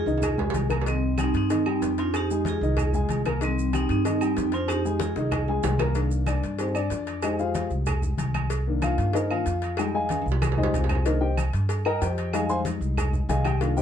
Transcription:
Already playing: F4 G#4
0.06 C2 D#3 D#4 D#5, high timbale, maracas
0.18 high timbale
0.22 cowbell, high conga, low conga, low agogo, claves, maracas
0.38 G#3 G#4 G#5, high conga, low conga, low timbale
0.50 low timbale
0.54 C2, cowbell, high conga, low agogo, maracas
0.69 A#3 A#4 A#5, cowbell, high conga, low agogo, claves, maracas
0.82 low timbale
0.86 D#3 G3 C4 D#4 D#5, cowbell, high conga, low agogo, maracas
1.02 high conga
1.18 G3 C4 D#4 G4 G5, cowbell, high conga, low agogo, claves, maracas
1.34 G2 C4 D#4, cowbell, high conga, maracas
1.50 D#3 D#4 D#5, cowbell, high conga, low agogo, maracas
1.66 G3 G4 G5, high conga, low agogo, claves
1.81 F2, cowbell, high conga, low timbale, maracas
1.98 C4 D4 F4 C5 C6, cowbell, high conga, low agogo, maracas
2.14 D#4 G4, cowbell, high conga, low agogo, claves, maracas
2.30 G#3 G#4 G#5, high conga, maracas
2.45 F4 G#4, cowbell, high conga, low agogo, maracas
2.61 C2 D#3 D#4 D#5, maracas
2.77 cowbell, high conga, low conga, low agogo, claves, maracas
2.93 G#3 G#4 G#5, high conga, low conga, maracas
3.09 C2, cowbell, high conga, low agogo, maracas
3.25 A#3 A#4 A#5, cowbell, high conga, low agogo, claves, maracas
3.41 D#3 G3 C4 D#4 D#5, cowbell, high conga, low agogo, maracas
3.58 high conga, maracas
3.73 G3 C4 D#4 G4 G5, cowbell, high conga, low agogo, claves, maracas
3.89 G2 C4 D#4, cowbell, high conga, maracas
4.05 D#3 D#4 D#5, cowbell, high conga, low agogo, maracas
4.21 G3 G4 G5, high conga, low agogo, claves, maracas
4.37 F2, cowbell, high conga, low timbale, maracas
4.52 C4 D4 F4 C5 C6, cowbell, high conga, low agogo, maracas
4.68 D#4 G4, cowbell, high conga, low agogo, claves, maracas
4.85 G#3 G#4 G#5, high conga, maracas
5.00 F4 G#4, cowbell, high bongo, high conga, low agogo, maracas
5.16 C2 D#3 D#4 D#5, high bongo, maracas
5.32 cowbell, low bongo, high conga, low conga, low agogo, claves, maracas
5.47 G#3 G#4 G#5, high conga, high timbale
5.63 C2, cowbell, low bongo, high conga, low timbale, low agogo, maracas
5.79 A#3 A#4 A#5, cowbell, low bongo, high conga, low timbale, low agogo, claves, maracas
5.95 D#3 A#3 D4, cowbell, high conga, low agogo, maracas
6.11 high conga, maracas
6.26 D4 D5, cowbell, high conga, low agogo, claves, maracas
6.42 G2, cowbell, high conga, maracas
6.59 C4 D#4 G4 C5, cowbell, high conga, low agogo, maracas
6.75 D4 D5, high conga, low agogo, claves, maracas
6.90 F2, cowbell, high conga, low timbale, maracas
7.07 cowbell, high conga, low agogo, maracas
7.22 G#3 D#4 G4 G#4 C5 D#5, cowbell, high conga, low agogo, claves, maracas
7.39 F4 G#4 C5 F5, high conga, maracas
7.55 cowbell, high conga, low agogo, maracas
7.70 C2, maracas
7.86 cowbell, high conga, low conga, low agogo, claves, maracas
8.02 high conga, low conga, maracas
8.18 C2, cowbell, high conga, low agogo, maracas
8.34 cowbell, high conga, low agogo, claves, maracas
8.50 cowbell, high conga, low agogo, maracas
8.66 D#3 A#3 D4, high conga
8.82 F4 F5, cowbell, high conga, low agogo, claves, maracas
8.98 G2, cowbell, high conga, maracas
9.13 D#4 A#4 C5 D#5, cowbell, high conga, low agogo, maracas
9.30 D#3 A#3 D4 F4 F5, high conga, low agogo, claves
9.46 F2, cowbell, high conga, maracas
9.62 cowbell, high conga, low agogo, maracas
9.77 G3 G#3 D#4 G4 G5, cowbell, high conga, low agogo, claves, maracas
9.93 G#4 D#5 F5 G#5, high conga
10.09 cowbell, high conga, high timbale, low agogo, maracas
10.22 high timbale
10.26 C2, maracas
10.32 low timbale
10.42 cowbell, high conga, low timbale, low agogo, claves, maracas
10.52 low timbale
10.57 G3 G#3 D#4 G#4 C5 D#5, low conga
10.63 low timbale
10.73 C2 C4 F4 G#4 C5, cowbell, low conga, low agogo, maracas
10.84 low timbale
10.89 cowbell, low conga, low agogo, claves, maracas
10.95 low timbale
11.05 D#3 A#3 D4 D#4 A#4 C5 D#5, cowbell, high conga, low agogo, maracas
11.21 G4 C5 D#5 G5, high conga
11.37 cowbell, high conga, low agogo, claves, maracas
11.53 G2, cowbell, high conga, maracas
11.69 cowbell, high conga, low agogo, maracas
11.85 A#4 D#5 G5 A#5, high conga, low agogo, claves
12.01 F2 G4 C5 D#5 G5, cowbell, high conga, low timbale, maracas
12.17 cowbell, high conga, low agogo, maracas
12.33 G3 G#3 D#4 G#4 D#5 F5 G#5, cowbell, high conga, low agogo, claves, maracas
12.49 C5 F5 G#5 C6, high conga, maracas
12.65 cowbell, high conga, low agogo, maracas
12.81 C2, maracas
12.97 cowbell, high conga, low conga, low agogo, claves, maracas
13.13 high conga, low conga, maracas
13.29 C2 G#4 D#5 F5 G#5, cowbell, high conga, low timbale, low agogo, maracas
13.45 G4 G5, cowbell, high conga, low agogo, claves, maracas
13.60 D#3 A#3 D4 F4 F5, cowbell, high conga, low agogo, maracas
13.77 G4 C5 D#5 G5, high conga, maracas

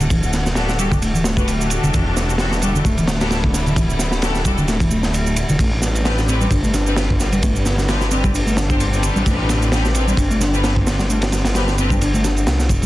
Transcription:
Already playing: D1 D3 G3 A3 F#5
0.00 D3, ride, shaker
0.10 E3, kick, ride, shaker
0.23 shaker
0.33 snare, ride, shaker
0.46 snare, shaker
0.55 D4 F#4 G4 A4, snare, ride, shaker
0.69 snare, shaker
0.79 G3 D4 F#4 G4 A4, ride, shaker
0.91 D3, kick, shaker
1.02 A3, ride, shaker
1.14 E3, shaker
1.24 A3, snare, ride, shaker
1.37 D4 F#4 G4 B4, kick, shaker
1.48 ride, shaker
1.61 D4 F#4 G4 A4, shaker
1.70 ride, shaker
1.83 E1 D3, shaker
1.93 E1 E3 E4, kick, ride, shaker
2.17 snare, ride, shaker
2.29 ride, shaker
2.38 D4 F#4 G4 A4, snare, ride, shaker
2.51 snare, shaker
2.62 G3 D4 F#4 G4 A4, ride, shaker
2.75 D3, shaker
2.85 D1 A3, kick, ride, shaker
2.98 E3, ride, shaker
3.07 A3, snare, ride, shaker
3.21 D4 F#4 G4 A4, snare, ride, shaker
3.30 snare, ride, shaker
3.44 kick
3.54 snare, ride, shaker
3.66 D3, ride, shaker
3.76 E3, kick, ride, shaker
3.90 shaker
3.99 snare, ride, shaker
4.11 snare, shaker
4.22 D4 F#4 G4 A4, snare, ride, shaker
4.35 snare, shaker
4.45 G3 D4 F#4 G4 A4, kick, ride, shaker
4.58 D3, shaker
4.68 A3, snare, ride, shaker
4.80 E3, kick, ride, shaker
4.91 A3, shaker
5.03 snare, ride, shaker
5.14 ride, shaker
5.27 shaker
5.36 ride, shaker
5.49 E1 D3, shaker
5.59 A1 C3 A3 D4 B4, kick, ride, shaker
5.82 snare, ride, shaker
5.95 ride, shaker
6.05 C4 D4 G4 B4, snare, ride, shaker
6.18 snare, shaker
6.28 C4 D4 G4 B4, ride, shaker
6.41 G3, shaker
6.51 G1 D4, kick, ride, shaker
6.63 A3, ride, shaker
6.74 D4, snare, ride, shaker
6.87 C4 D4 G4 B4, shaker
6.96 snare, ride, shaker
7.10 kick
7.20 snare, ride, shaker
7.32 G3, ride, shaker
7.43 A3, kick, ride, shaker
7.56 shaker
7.66 snare, ride, shaker
7.78 snare, shaker
7.88 C4 D4 G4 B4, snare, ride, shaker
8.01 snare, shaker
8.11 C4 D4 G4 B4, ride, shaker
8.24 G3, kick, shaker
8.34 D4, ride, shaker
8.47 A3, shaker
8.57 D4, snare, ride, shaker
8.70 C4 D4 G4 C5, kick, shaker
8.80 ride, shaker
8.93 C4 D4 G4 B4, shaker
9.03 ride, shaker
9.16 A1 G3, shaker
9.26 A1 A3 C4, kick, ride, shaker
9.49 snare, ride, shaker
9.62 ride, shaker
9.72 C4 D4 G4 B4, snare, ride, shaker
9.85 snare, shaker
9.94 C4 D4 G4 B4, ride, shaker
10.07 G3, shaker
10.17 G1 D4, kick, ride, shaker
10.31 A3, ride, shaker
10.41 D4, snare, ride, shaker
10.54 C4 D4 G4 B4, shaker
10.64 snare, ride, shaker
10.76 kick
10.87 snare, ride, shaker
10.99 G3, snare, shaker
11.10 A3, ride, shaker
11.22 snare, ride, shaker
11.32 snare, ride, shaker
11.45 snare, ride, shaker
11.55 C4 D4 G4 B4, snare, ride, shaker
11.68 snare, shaker
11.78 C4 D4 G4 B4, ride, shaker
11.90 G3, kick, shaker
12.01 D4, ride, swell, shaker
12.14 A3, shaker
12.24 D4, snare, ride, shaker
12.36 ride, shaker
12.47 C2, snare, ride, shaker
12.59 snare, shaker
12.69 E1, kick, ride, shaker
12.82 ride

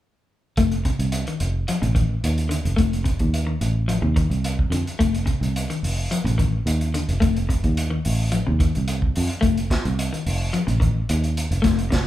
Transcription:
0.57 F1 A3, kick, closed hi-hat
0.72 closed hi-hat
0.85 C3, kick, closed hi-hat
0.99 C2, closed hi-hat
1.12 closed hi-hat
1.27 D#3, closed hi-hat
1.40 F1, closed hi-hat
1.68 F3, closed hi-hat
1.82 A1 C3, closed hi-hat
1.95 D#3, kick, closed hi-hat
2.24 D#2, closed hi-hat
2.38 closed hi-hat
2.49 D3, closed hi-hat
2.65 F1, closed hi-hat
2.76 F1 A3, kick, closed hi-hat
2.93 closed hi-hat
3.04 C3, kick, closed hi-hat
3.19 D#2, kick, closed hi-hat
3.34 closed hi-hat
3.47 D#3
3.61 A1, closed hi-hat
3.88 F3, closed hi-hat
4.02 D#2 C3
4.16 D#3, kick, closed hi-hat
4.30 C2, closed hi-hat
4.44 closed hi-hat
4.59 kick
4.70 F2 D3, closed hi-hat
4.87 closed hi-hat
4.99 F1 A3, kick, closed hi-hat
5.15 closed hi-hat
5.26 C3, kick, closed hi-hat
5.41 C2, closed hi-hat
5.56 closed hi-hat
5.70 D#3, closed hi-hat
5.83 F1, open hi-hat
6.11 F3, closed hi-hat
6.24 A1 C3, closed hi-hat
6.38 D#3, kick, closed hi-hat
6.66 D#2, closed hi-hat
6.81 closed hi-hat
6.94 D3, closed hi-hat
7.09 F1, closed hi-hat
7.20 F1 A3, kick, closed hi-hat
7.37 closed hi-hat
7.49 C3, kick, closed hi-hat
7.64 D#2, kick, closed hi-hat
7.77 closed hi-hat
7.90 D#3
8.05 A1, open hi-hat
8.32 F3, closed hi-hat
8.47 D#2 C3
8.60 D#3, kick, closed hi-hat
8.75 C2, closed hi-hat
8.88 closed hi-hat
9.02 kick
9.16 F2, open hi-hat
9.30 closed hi-hat
9.41 F1 A3, kick, closed hi-hat
9.57 closed hi-hat
9.70 kick, snare, closed hi-hat
9.85 C2, closed hi-hat
9.99 closed hi-hat
10.13 D#3, closed hi-hat
10.26 F1, open hi-hat
10.53 F3, closed hi-hat
10.67 A1 C3, closed hi-hat
10.80 D#3, kick, closed hi-hat
11.09 D#2, closed hi-hat
11.24 closed hi-hat
11.37 closed hi-hat
11.51 F1, closed hi-hat
11.62 F1 A3, kick, snare, closed hi-hat
11.79 closed hi-hat
11.90 C3, kick, snare, closed hi-hat

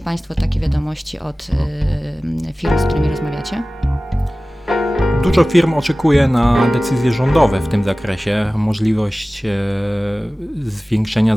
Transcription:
0.37 F#1
0.66 C#2
1.52 C#2
1.81 F#1
2.65 F#1 G#3 F4
2.69 F#4 A#4
2.97 C#2
3.83 C#2
4.12 F#1
4.68 G#3 F4 F#4 A#4
4.95 G#1 G#3 C4
4.99 G4 A#4
5.28 D#2
6.14 D#2
6.43 G#1
6.55 G#3 C4
6.59 G4 A#4
7.26 G#1 G#3 C4
7.30 G4 A#4
7.58 D#2
8.45 D#2
8.74 G#1
9.30 G#3 C4 G4 C5

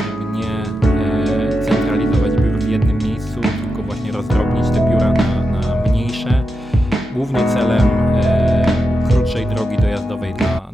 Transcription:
Already playing: F#3 A3 C#4 E4 G#4
0.39 F1, closed hi-hat
0.65 closed hi-hat
0.82 F#1 D3 A3 B3 C#4 D4 F#4, kick, closed hi-hat
1.26 C#5, closed hi-hat
1.51 closed hi-hat
1.67 A3 C#4, finger snap, snare
1.72 D4 F#4, closed hi-hat
2.13 B4, kick, snare, closed hi-hat
2.38 A1, kick
2.57 G#1, closed hi-hat
2.82 kick
3.00 F#1, closed hi-hat
3.27 closed hi-hat
3.43 F#1, finger snap, snare, closed hi-hat
3.88 D#1, open hi-hat
4.13 closed hi-hat
4.30 E1 D#3 G#3 B3 F#4 G#5, kick, closed hi-hat
4.74 E5, closed hi-hat
5.00 closed hi-hat
5.16 finger snap, snare
5.21 closed hi-hat
5.62 D#5, closed hi-hat
5.86 G#1, kick, closed hi-hat
6.09 closed hi-hat
6.30 kick
6.48 closed hi-hat
6.74 F#1, kick
6.92 finger snap, snare, closed hi-hat
7.34 D#1 G#3 B3 D#4 F#4
7.39 closed hi-hat
7.61 closed hi-hat
7.79 E1 D#3 G#3 B3 F#4, kick, closed hi-hat
8.22 E5, closed hi-hat
8.48 closed hi-hat
8.64 finger snap, snare
8.69 closed hi-hat
9.10 B4, kick, closed hi-hat
9.35 G#1, closed hi-hat
9.57 closed hi-hat
9.78 kick
9.97 closed hi-hat
10.22 F#1
10.39 E1 E5, finger snap, snare, closed hi-hat

